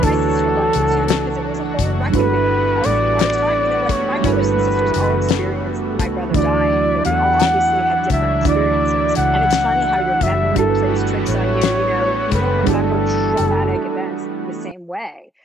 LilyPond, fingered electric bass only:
\new Staff \with { instrumentName = "Fingered electric bass" } { \clef bass \time 6/8 \key g \lydian \tempo 4. = 57 d,4 cis,4. fis,,8 | g,,4 a,,4. fis,,8 | g,,4 fis,,4. cis,8 | d,4 e,4. cis,8 |
d,4 cis,4. fis,,8 | g,,4 a,,4. fis,,8 | g,,4 fis,,8 r4. | }